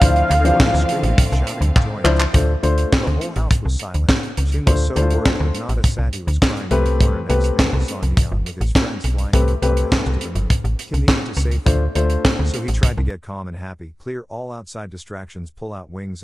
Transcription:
Already playing: F5
0.00 D2 D3 F3 A3 C4 D4 E4 C5 F5, kick, closed hi-hat
0.16 closed hi-hat
0.30 D2, closed hi-hat
0.44 E3 F3 D4 C5, closed hi-hat
0.60 kick, snare, clap
0.74 D2
0.89 closed hi-hat
1.03 A1, closed hi-hat
1.18 kick, closed hi-hat
1.32 C2, closed hi-hat
1.47 closed hi-hat
1.61 D2, closed hi-hat
1.76 kick, clap
2.04 C#2 F3 D4 E4 C5, clap
2.20 clap
2.33 D2 A3 D4 F4 C5, kick, closed hi-hat
2.63 D2 A3 D4 F4 C5, closed hi-hat
2.78 closed hi-hat
2.93 kick, snare, clap
3.07 D2, closed hi-hat
3.21 closed hi-hat
3.36 A1, closed hi-hat
3.51 kick, closed hi-hat
3.65 C2
3.79 closed hi-hat
3.94 D2, closed hi-hat
4.09 kick, snare, clap
4.23 closed hi-hat
4.37 C#2, closed hi-hat
4.52 closed hi-hat
4.66 D2 A3 D4 F4 C5, kick, closed hi-hat
4.95 D2 A3 D4 E4 C5, closed hi-hat
5.02 F4
5.10 closed hi-hat
5.25 kick, snare, clap
5.40 D2
5.55 closed hi-hat
5.69 A1, closed hi-hat
5.84 kick, closed hi-hat
5.98 C2
6.13 closed hi-hat
6.27 D2, closed hi-hat
6.42 kick, snare, clap
6.57 closed hi-hat
6.71 C2 A3 C4 G4 B4, closed hi-hat
6.86 closed hi-hat
7.01 kick, closed hi-hat
7.29 C2 A3 B3 G4 B4, closed hi-hat
7.36 C4
7.44 closed hi-hat
7.59 kick, snare, clap
7.73 C2
7.88 closed hi-hat
8.03 C2, closed hi-hat
8.17 kick, closed hi-hat
8.32 G1
8.46 closed hi-hat
8.61 A1, closed hi-hat
8.75 kick, snare, clap
9.04 B1, closed hi-hat
9.18 closed hi-hat
9.33 C2 A3 C4 G4 B4, kick, closed hi-hat
9.48 closed hi-hat
9.62 C2 A3 C4 G4 B4, closed hi-hat
9.77 closed hi-hat
9.92 kick, snare, clap
10.06 C2
10.21 closed hi-hat
10.35 G1, closed hi-hat
10.50 kick, closed hi-hat
10.64 A1, closed hi-hat
10.79 closed hi-hat
10.93 C2, closed hi-hat
11.08 kick, snare, clap
11.37 C#2, closed hi-hat
11.51 closed hi-hat
11.66 D2 A3 D4 F4 C5, kick, closed hi-hat
11.95 D2 A3 D4 F4 C5, closed hi-hat
12.10 closed hi-hat
12.25 kick, snare, clap
12.39 D2
12.54 closed hi-hat
12.68 A1, closed hi-hat
12.83 kick, closed hi-hat
12.97 C2

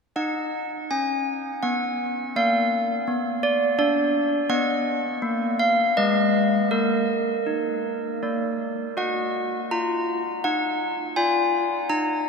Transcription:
0.16 D#4 D#5 F#5
0.91 C#4 G#5
1.63 B3 F#5
2.36 A#3 D5 F5
3.08 B3
3.43 D5
3.78 D4 D5
4.50 B3 D#5 F#5
5.22 A#3
5.59 F5
5.97 G#3 B4 D#5
6.71 A#3 A#4 D#5
7.46 D#4
8.23 A#3 D5
8.97 F#4 D#5 F#5
9.71 F4 A#5
10.44 D#4 F#5
11.16 F4 D5 G#5
11.90 D#4 A#5

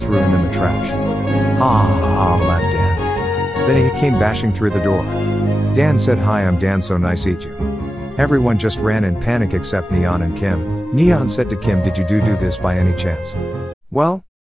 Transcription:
Already playing: A#4 C#5 A#5
0.11 G#1 G#2 C#3 F3 C#4 G#4 C#5 G#5
0.31 G#4 C#5 F5 C#6
0.50 G#1 G#2 F4 G#4 C#5 F5 G#5
0.70 G#4 C#5 F5 C#6
0.87 G#1 G#2 C#4 G#4 C#5 G#5
1.07 A#3 G#4 A#4 C#5 F5 C#6
1.17 C4 C5
1.25 G#1 G#2 C#3 F3 C#4 G#4 C#5 G#5
1.44 G#4 C#5 F5 C#6
1.62 G#1 G#2 C#4 G#4 C#5 G#5
1.82 G#4 C#5 F5 C#6
2.01 G#1 G#2 G#4 C#5 G#5
2.20 G#4 C#5 F5 C#6
2.39 F#1 F#2 C#3 F#3 C#5 F#5 A#5 C#6
2.58 F#1 F#2 A#4 C#5 A#5
2.78 F#1 F#2 A#4
2.96 F#1 F#2 G#4 C#5 G#5
3.16 F#1 F#2 A#4 C#5 A#5
3.35 F#1 F#2 A#4
3.53 F#1 F#2 C#3 F#3 A#4 C#5 A#5
3.72 F#1 F#2 C#5
3.92 F#1 F#2 F#4 A#4 F#5
4.11 F#1 F#2 C#5
4.30 F#1 F#2 C#5
4.50 F#1 F#2 A#4
4.69 G#1 G#2 D#3 G#3 D#4 C5 D#5 G#5
5.08 F4 F5
5.46 D#4 C5 D#5 G#5
5.75 C#4 C#5
5.84 D#3 G#3 C4 C5 D#5 G#5
6.25 D#5
6.44 F5
6.64 D#5
6.82 F4 C#5
6.94 D#4
7.01 C#2 C#3 G#3 C#4 G#4 F5
7.20 C#2 C#3 G#3 C#4 G#4
7.40 F5
7.59 C#2 C#3 G#3 G4 G#4
7.78 C#2 C#3 G#3 C#4 F4 C#5
7.98 C#2 C#3 G#3 F4
8.10 G4
8.16 C2 C3 G#3 F4 G#4
8.37 C2 C3 G#3 C4
8.56 F4
8.75 C2 C3 G#3 G#4
8.94 C2 C3 G#3 C4 C5
9.14 C2 C3 G#3 F4
9.26 D#4
9.32 C#2 C#3 G#3 C#4 G#4 A#4 F5
9.53 C#2 C#3 G#3 C#4 G#4
9.90 C#2 C#3 G#3 F4 G#4
10.10 C#2 C#3 G#3 C#4 D#4
10.29 C#2 C#3 G#3 F4
10.39 F4
10.48 G#1 G#2 G#3 D#4 G#4 A#4 C5
10.67 G#1 G#2 G#3 D#4
10.86 D#4 C5
11.05 G#1 G#2 G#3 A#4
11.24 G#1 G#2 G#3 D#4
11.43 G#1 G#2 G#3 G#4
11.63 A#1 A#2 F3 A#4 C#5 D#5
11.82 A#1 A#2 F3 C#4
12.21 A#1 A#2 F3 A#4
12.40 A#1 A#2 F3 C#4 A#4 C#5
12.59 A#1 A#2 F3 F4
12.78 F1 F2 F3 G#4 C5
12.97 F1 F2 F3 C4
13.16 G#4
13.34 F1 F2 F3 G#4
13.53 F1 F2 F3 C4 G#4

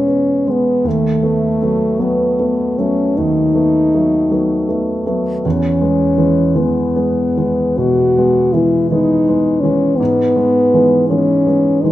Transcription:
Already playing: B2 G#3 B3 C#4
0.08 B3
0.47 G#3 B3
0.84 D#2 A3
1.23 A3 B3
1.62 F#3 A3 B3
1.99 F#3 A3 B3
2.39 A3 B3
2.78 F#3 A3 B3 C#4
3.17 D#2 D#4
3.54 A3 B3
3.94 F#3 A3 B3
4.31 F#3 A3 B3
4.68 A3 B3
5.06 F#3 A3 B3
5.45 E2 C#4
5.81 G#3 B3
6.18 E3 G#3 B3
6.55 E3 G#3 B3
6.96 G#3 B3
7.37 E3 G#3 B3
7.78 B2 F#4
8.18 G#3 B3
8.53 E3 G#3 B3 E4
8.90 E3 G#3 B3 D#4
9.28 G#3 B3
9.61 E3 G#3 C#4
9.65 B3
9.97 G#2 B3
10.36 G#3 B3
10.74 E3 G#3 B3
11.09 E3 G#3 B3 C#4
11.47 G#3 B3
11.82 E3 G#3 B3 D#4

